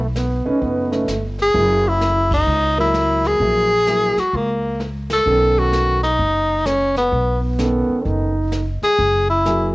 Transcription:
0.00 0.42 B1 medium
0.15 0.48 B3 medium
0.15 snare medium
0.15 hi-hat pedal soft
0.45 0.89 A3 medium
0.45 0.89 C#4 medium
0.45 0.64 C#4 medium
0.45 0.89 D#4 medium
0.45 0.89 B4 medium
0.45 muted upright bass stroke soft
0.62 1.05 F#1 medium
0.62 0.94 B3 medium
0.62 brush sweep soft
0.62 kick soft
0.91 1.06 A3 medium
0.91 1.24 A3 medium
0.91 1.07 C#4 medium
0.91 1.07 D#4 medium
0.91 1.07 B4 medium
0.91 snare soft
1.08 1.51 G1 medium
1.08 snare medium
1.08 hi-hat pedal medium
1.39 1.90 G#4 medium
1.39 snare soft
1.54 2.43 F#1 medium
1.54 1.82 F#3 medium
1.54 1.82 A#3 medium
1.54 1.82 E4 medium
1.54 1.82 G#4 medium
1.54 brush sweep soft
1.54 kick soft
1.88 2.33 E4 medium
2.01 snare medium
2.01 hi-hat pedal medium
2.31 2.76 D#4 medium
2.31 kick medium
2.31 ride medium
2.47 3.36 C#2 medium
2.47 brush sweep soft
2.77 3.37 F#3 medium
2.77 3.37 A#3 medium
2.77 3.37 E4 medium
2.77 3.28 E4 medium
2.77 3.37 A#4 medium
2.94 snare medium
2.94 hi-hat pedal soft
3.24 4.21 G#4 loud
3.24 snare soft
3.40 4.13 A#1 medium
3.40 3.68 F#3 medium
3.40 3.68 A#3 medium
3.40 3.68 E4 medium
3.40 3.69 G#4 medium
3.40 brush sweep soft
3.40 kick soft
3.87 4.14 F#3 medium
3.87 4.14 A#3 medium
3.87 4.14 E4 medium
3.87 4.14 G#4 medium
3.87 snare medium
3.87 hi-hat pedal medium
4.17 4.37 F#4 medium
4.17 muted upright bass stroke soft
4.17 snare soft
4.33 5.22 C#2 medium
4.33 4.81 A#3 medium
4.33 brush sweep soft
4.33 kick soft
4.80 snare medium
4.80 hi-hat pedal soft
5.10 5.60 A4 medium
5.10 snare medium
5.10 ride medium
5.26 6.15 B1 medium
5.26 5.97 D#3 medium
5.26 5.97 B3 medium
5.26 5.97 C#4 medium
5.26 5.98 A4 medium
5.26 brush sweep soft
5.59 6.03 F#4 medium
5.73 snare soft
5.73 hi-hat pedal medium
6.03 6.68 D#4 medium
6.03 snare soft
6.19 7.08 F#1 medium
6.19 brush sweep soft
6.19 kick soft
6.66 6.96 C#4 medium
6.66 snare soft
6.66 hi-hat pedal medium
6.96 7.40 B3 medium
6.96 snare soft
7.12 7.85 B1 medium
7.12 brush sweep soft
7.12 kick soft
7.41 8.07 B3 medium
7.58 8.29 D#3 medium
7.58 8.29 B3 medium
7.58 8.30 C#4 medium
7.58 8.30 A4 medium
7.58 snare medium
7.58 hi-hat pedal medium
7.88 muted upright bass stroke soft
8.05 8.78 F#1 medium
8.05 8.67 D#4 loud
8.05 brush sweep soft
8.05 kick soft
8.52 snare soft
8.52 hi-hat pedal soft
8.82 9.26 G#4 medium
8.82 muted upright bass stroke soft
8.82 snare soft
8.99 9.75 F#1 medium
8.99 brush sweep soft
8.99 kick soft
9.30 9.72 E4 medium
9.45 9.72 F#3 medium
9.45 9.72 A#3 medium
9.45 9.73 E4 medium
9.45 9.73 G#4 medium
9.45 snare medium
9.45 hi-hat pedal medium

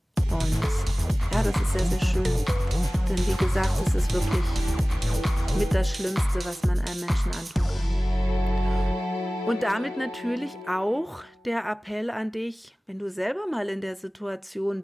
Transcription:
0.17 0.24 F#2 medium
0.17 3.87 F#4 medium
0.17 kick loud
0.17 ride medium
0.17 shaker medium
0.29 0.37 F#1 medium
0.29 0.35 E2 loud
0.29 ride soft
0.29 shaker soft
0.40 0.56 F#1 medium
0.40 0.44 B2 loud
0.40 open hi-hat medium
0.40 ride medium
0.52 0.65 A2 loud
0.52 snare soft
0.52 shaker medium
0.58 4.60 A5 medium
0.63 0.67 F#2 medium
0.63 0.76 A4 medium
0.63 4.60 C#5 medium
0.63 kick loud
0.63 snare loud
0.63 clap loud
0.63 ride medium
0.63 shaker medium
0.74 0.85 F#2 medium
0.74 3.87 F#5 medium
0.74 shaker soft
0.86 1.03 F#1 medium
0.86 0.90 E2 medium
0.86 open hi-hat medium
0.86 ride medium
0.98 1.11 E2 medium
0.98 shaker medium
1.10 1.16 E3 medium
1.10 kick loud
1.10 ride medium
1.10 shaker medium
1.21 1.28 E2 loud
1.21 clap soft
1.21 ride soft
1.21 shaker soft
1.32 1.49 F#1 medium
1.32 1.46 B2 loud
1.32 open hi-hat loud
1.32 ride medium
1.44 1.51 F#2 medium
1.44 shaker medium
1.55 1.60 F#2 medium
1.55 kick loud
1.55 snare loud
1.55 clap loud
1.55 ride medium
1.55 shaker medium
1.67 1.80 F#2 medium
1.67 snare medium
1.67 shaker soft
1.79 1.95 F#1 medium
1.79 1.92 F#3 loud
1.79 open hi-hat medium
1.79 ride medium
1.90 1.94 A2 medium
1.90 shaker medium
2.02 2.11 F#3 medium
2.02 kick loud
2.02 ride medium
2.02 shaker medium
2.13 2.21 F#1 medium
2.13 2.20 E2 medium
2.13 ride soft
2.13 shaker soft
2.25 2.41 F#1 medium
2.25 2.38 B2 loud
2.25 2.46 A4 medium
2.25 open hi-hat loud
2.25 ride medium
2.37 2.43 F#2 medium
2.37 shaker medium
2.48 2.58 F#2 loud
2.48 3.13 B4 medium
2.48 kick loud
2.48 snare loud
2.48 clap loud
2.48 ride medium
2.48 shaker medium
2.60 2.73 F#2 medium
2.60 shaker soft
2.71 2.87 F#1 medium
2.71 2.84 F#3 medium
2.71 open hi-hat medium
2.71 ride medium
2.83 2.87 A2 medium
2.83 snare soft
2.83 shaker medium
2.94 3.07 F#3 medium
2.94 kick loud
2.94 ride medium
2.94 shaker medium
3.06 3.12 E3 medium
3.06 shaker soft
3.17 3.33 F#1 medium
3.17 3.21 F#2 medium
3.17 snare soft
3.17 open hi-hat loud
3.17 ride medium
3.29 3.35 F#2 medium
3.29 snare soft
3.29 shaker medium
3.40 3.50 F#2 loud
3.40 kick loud
3.40 snare loud
3.40 clap loud
3.40 open hi-hat medium
3.40 shaker medium
3.52 3.61 F#2 medium
3.52 snare soft
3.52 shaker soft
3.63 3.79 F#1 medium
3.63 3.77 F#2 medium
3.63 open hi-hat medium
3.63 ride medium
3.75 3.81 F#3 loud
3.75 shaker medium
3.86 3.93 E2 medium
3.86 5.69 E3 medium
3.86 5.69 D4 medium
3.86 5.71 E4 medium
3.86 5.69 G4 medium
3.86 kick loud
3.86 ride medium
3.86 shaker medium
3.98 4.06 E1 medium
3.98 4.04 D2 loud
3.98 ride soft
3.98 shaker soft
4.09 4.26 E1 medium
4.09 4.13 A2 loud
4.09 open hi-hat loud
4.09 ride medium
4.21 4.34 G2 loud
4.21 snare soft
4.21 shaker medium
4.32 4.36 E2 medium
4.32 kick loud
4.32 snare loud
4.32 clap loud
4.32 ride medium
4.32 shaker medium
4.44 4.54 E2 medium
4.44 shaker soft
4.56 4.72 E1 medium
4.56 4.60 D2 medium
4.56 5.71 B4 medium
4.56 open hi-hat loud
4.56 ride medium
4.67 4.80 D2 loud
4.67 5.71 G5 medium
4.67 shaker medium
4.79 4.85 D3 medium
4.79 kick loud
4.79 ride medium
4.79 shaker medium
4.90 4.97 D2 loud
4.90 clap soft
4.90 ride soft
4.90 shaker soft
5.02 5.18 E1 medium
5.02 5.15 A2 loud
5.02 open hi-hat loud
5.02 ride medium
5.14 5.20 E2 medium
5.14 shaker medium
5.25 5.29 E2 medium
5.25 kick loud
5.25 snare loud
5.25 clap loud
5.25 ride medium
5.25 shaker medium
5.36 5.50 E2 medium
5.36 snare medium
5.36 shaker soft
5.48 5.64 E1 medium
5.48 5.61 E3 loud
5.48 open hi-hat medium
5.48 ride medium
5.59 5.63 G2 medium
5.59 shaker medium
5.71 kick loud
5.71 shaker medium
5.83 shaker soft
5.94 open hi-hat loud
6.06 shaker medium
6.17 kick loud
6.17 clap loud
6.17 shaker medium
6.29 shaker soft
6.41 open hi-hat medium
6.52 shaker medium
6.63 kick loud
6.63 shaker medium
6.76 shaker soft
6.87 open hi-hat loud
6.98 shaker medium
7.10 kick loud
7.10 clap loud
7.10 shaker medium
7.21 shaker soft
7.33 open hi-hat medium
7.45 shaker medium
7.56 8.90 F#1 medium
7.56 7.77 F#2 medium
7.56 10.93 F#3 medium
7.56 10.93 E4 medium
7.56 10.93 F#4 medium
7.56 10.93 A4 medium
7.56 kick loud
7.56 crash medium
7.63 11.00 C#5 medium
7.69 11.06 F#5 medium
7.76 11.13 A5 medium

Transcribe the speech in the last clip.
Und ja, das ist sehr, sehr schön. Denn wie gesagt, es ist wirklich mit das Schlimmste, was man einem Menschen antun kann. Und damit natürlich auch der Appell an dich, wenn du selber mal in der Situation